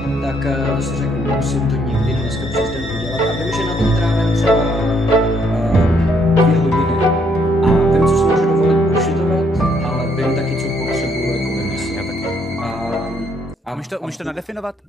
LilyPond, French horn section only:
\new Staff \with { instrumentName = "French horn section" } { \time 3/4 \key e \major \tempo 4 = 94 << { cis'2. | cis'2.~ | cis'2. | g'2.~ |
g'2. | e'2.~ | e'2~ e'8 r8 | } \\ { e2. | e2.~ | e2. | g2.~ |
g2. | g2. | ais2~ ais8 r8 | } >> }